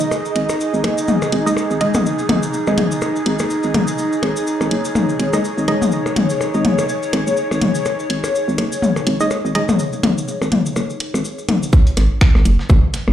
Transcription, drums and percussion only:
0.00 cabasa medium
0.11 percussion blips soft
0.11 cabasa medium
0.25 cabasa soft
0.36 closed hi-hat medium
0.49 percussion blips soft
0.49 cabasa medium
0.61 cabasa medium
0.74 cabasa soft
0.84 closed hi-hat medium
0.84 percussion blips soft
0.98 cabasa medium
1.08 mid tom medium
1.08 cabasa medium
1.22 percussion blips soft
1.22 cabasa soft
1.32 closed hi-hat medium
1.47 cabasa medium
1.57 percussion blips soft
1.57 cabasa medium
1.71 cabasa soft
1.81 closed hi-hat medium
1.94 mid tom medium
1.94 percussion blips soft
1.94 cabasa medium
2.06 cabasa medium
2.19 cabasa soft
2.29 closed hi-hat medium
2.29 mid tom medium
2.29 percussion blips soft
2.43 cabasa medium
2.53 cabasa medium
2.67 percussion blips soft
2.67 cabasa soft
2.78 closed hi-hat medium
2.78 mid tom medium
2.91 cabasa medium
3.02 percussion blips soft
3.02 cabasa medium
3.16 cabasa soft
3.26 closed hi-hat medium
3.39 percussion blips soft
3.39 cabasa medium
3.50 cabasa medium
3.63 cabasa soft
3.74 closed hi-hat medium
3.74 mid tom medium
3.74 percussion blips soft
3.87 cabasa medium
3.98 cabasa medium
4.13 cabasa soft
4.23 closed hi-hat medium
4.23 percussion blips soft
4.36 cabasa medium
4.47 cabasa medium
4.61 percussion blips soft
4.61 cabasa soft
4.71 closed hi-hat medium
4.85 cabasa medium
4.95 mid tom medium
4.95 percussion blips soft
4.95 cabasa medium
5.09 cabasa soft
5.20 closed hi-hat medium
5.33 percussion blips soft
5.33 cabasa medium
5.45 cabasa medium
5.58 cabasa soft
5.68 closed hi-hat medium
5.68 percussion blips soft
5.82 mid tom medium
5.82 cabasa medium
5.92 cabasa medium
6.06 percussion blips soft
6.06 cabasa soft
6.16 closed hi-hat medium
6.16 mid tom medium
6.30 cabasa medium
6.41 percussion blips soft
6.41 cabasa medium
6.54 cabasa soft
6.65 closed hi-hat medium
6.65 mid tom medium
6.78 percussion blips soft
6.78 cabasa medium
6.89 cabasa medium
7.03 cabasa soft
7.13 closed hi-hat medium
7.13 percussion blips soft
7.27 cabasa medium
7.37 cabasa medium
7.51 percussion blips soft
7.51 cabasa soft
7.62 closed hi-hat medium
7.62 mid tom medium
7.75 cabasa medium
7.85 percussion blips soft
7.85 cabasa medium
7.99 cabasa soft
8.10 closed hi-hat medium
8.24 percussion blips soft
8.24 cabasa medium
8.35 cabasa medium
8.49 cabasa soft
8.58 closed hi-hat medium
8.58 percussion blips soft
8.72 cabasa medium
8.82 mid tom medium
8.82 cabasa medium
8.96 percussion blips soft
8.96 cabasa soft
9.07 closed hi-hat medium
9.20 cabasa medium
9.31 percussion blips soft
9.31 cabasa medium
9.46 cabasa soft
9.55 closed hi-hat medium
9.69 mid tom medium
9.69 percussion blips soft
9.69 cabasa medium
9.79 cabasa medium
9.93 cabasa soft
10.03 closed hi-hat medium
10.03 mid tom medium
10.03 percussion blips soft
10.18 cabasa medium
10.28 cabasa medium
10.42 percussion blips soft
10.42 cabasa soft
10.52 closed hi-hat medium
10.52 mid tom medium
10.66 cabasa medium
10.76 percussion blips soft
10.76 cabasa medium
10.90 cabasa soft
11.00 closed hi-hat medium
11.14 percussion blips soft
11.14 cabasa medium
11.25 cabasa medium
11.39 cabasa soft
11.49 closed hi-hat medium
11.49 mid tom medium
11.49 percussion blips soft
11.63 cabasa medium
11.73 kick loud
11.73 shaker medium
11.87 closed hi-hat soft
11.97 snare soft
11.97 closed hi-hat medium
11.97 percussion blips soft
11.97 shaker medium
12.21 finger snap loud
12.21 kick loud
12.21 snare loud
12.21 shaker medium
12.35 snare soft
12.35 percussion blips soft
12.45 closed hi-hat loud
12.45 shaker medium
12.59 snare soft
12.70 kick loud
12.70 mid tom medium
12.70 percussion blips soft
12.70 shaker medium
12.94 snare soft
12.94 closed hi-hat loud
12.94 shaker medium
13.08 percussion blips soft

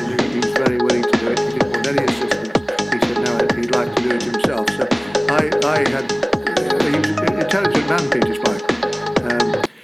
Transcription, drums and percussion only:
0.09 mid tom medium
0.19 kick loud
0.19 snare medium
0.19 closed hi-hat medium
0.19 percussion blips soft
0.32 closed hi-hat soft
0.42 open hi-hat medium
0.42 open hi-hat loud
0.56 closed hi-hat soft
0.56 percussion blips soft
0.56 percussion blips medium
0.66 kick loud
0.66 closed hi-hat medium
0.90 open hi-hat medium
0.90 open hi-hat loud
0.90 percussion blips soft
1.03 closed hi-hat soft
1.13 kick loud
1.13 snare medium
1.13 closed hi-hat medium
1.13 percussion blips medium
1.27 percussion blips soft
1.37 open hi-hat medium
1.50 closed hi-hat soft
1.60 kick loud
1.60 closed hi-hat medium
1.60 percussion blips soft
1.74 closed hi-hat soft
1.74 percussion blips medium
1.84 open hi-hat medium
1.98 closed hi-hat soft
1.98 mid tom medium
1.98 percussion blips soft
2.08 kick loud
2.08 snare medium
2.08 closed hi-hat medium
2.21 closed hi-hat soft
2.31 open hi-hat medium
2.31 open hi-hat loud
2.31 percussion blips soft
2.31 percussion blips medium
2.45 closed hi-hat soft
2.55 kick loud
2.55 closed hi-hat medium
2.68 closed hi-hat soft
2.68 percussion blips soft
2.79 open hi-hat medium
2.79 open hi-hat loud
2.92 closed hi-hat soft
2.92 percussion blips medium
3.02 kick loud
3.02 snare medium
3.02 closed hi-hat medium
3.02 percussion blips soft
3.16 closed hi-hat soft
3.26 open hi-hat medium
3.39 closed hi-hat soft
3.39 percussion blips soft
3.49 kick loud
3.49 closed hi-hat medium
3.49 percussion blips medium
3.63 closed hi-hat soft
3.73 open hi-hat medium
3.73 percussion blips soft
3.87 mid tom medium
3.97 kick loud
3.97 snare medium
3.97 closed hi-hat medium
4.10 closed hi-hat soft
4.10 percussion blips soft
4.10 percussion blips medium
4.20 open hi-hat medium
4.34 closed hi-hat soft
4.44 kick loud
4.44 closed hi-hat medium
4.44 percussion blips soft
4.68 open hi-hat medium
4.68 percussion blips medium
4.81 closed hi-hat soft
4.81 percussion blips soft
4.91 kick loud
4.91 snare medium
4.91 closed hi-hat medium
5.15 open hi-hat medium
5.15 percussion blips soft
5.28 closed hi-hat soft
5.28 percussion blips medium
5.38 kick loud
5.38 closed hi-hat medium
5.52 closed hi-hat soft
5.52 percussion blips soft
5.62 open hi-hat medium
5.76 closed hi-hat soft
5.76 mid tom medium
5.86 kick loud
5.86 snare medium
5.86 closed hi-hat medium
5.86 percussion blips soft
5.86 percussion blips medium
5.99 closed hi-hat soft
6.09 open hi-hat medium
6.23 closed hi-hat soft
6.23 percussion blips soft
6.33 kick loud
6.33 closed hi-hat medium
6.47 percussion blips medium
6.57 open hi-hat medium
6.57 percussion blips soft
6.70 closed hi-hat soft
6.80 kick loud
6.80 snare medium
6.80 closed hi-hat medium
6.94 closed hi-hat soft
6.94 percussion blips soft
7.04 open hi-hat medium
7.04 percussion blips medium
7.17 closed hi-hat soft
7.27 kick loud
7.27 closed hi-hat medium
7.41 closed hi-hat soft
7.41 percussion blips soft
7.51 open hi-hat medium
7.51 open hi-hat loud
7.51 percussion blips medium
7.65 mid tom loud
7.75 kick loud
7.75 snare loud
7.75 closed hi-hat medium
7.75 percussion blips soft
7.88 closed hi-hat soft
7.98 open hi-hat medium
8.12 closed hi-hat soft
8.12 percussion blips soft
8.12 percussion blips medium
8.22 kick loud
8.22 closed hi-hat medium
8.46 open hi-hat medium
8.46 open hi-hat loud
8.46 percussion blips soft
8.59 closed hi-hat soft
8.69 kick loud
8.69 snare loud
8.69 closed hi-hat medium
8.69 percussion blips medium
8.83 percussion blips soft
8.93 open hi-hat medium
8.93 open hi-hat loud
9.06 closed hi-hat soft
9.16 kick loud
9.16 closed hi-hat medium
9.16 percussion blips soft
9.30 closed hi-hat soft
9.30 percussion blips medium
9.40 open hi-hat medium
9.40 open hi-hat loud
9.54 closed hi-hat soft
9.54 mid tom loud
9.54 percussion blips soft

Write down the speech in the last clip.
and he, he, was very willing to do it. He didn't want any assistance. He said no, he'd like to do it himself. So I, I had he was an intelligent man, Peter Schmeichel. Um,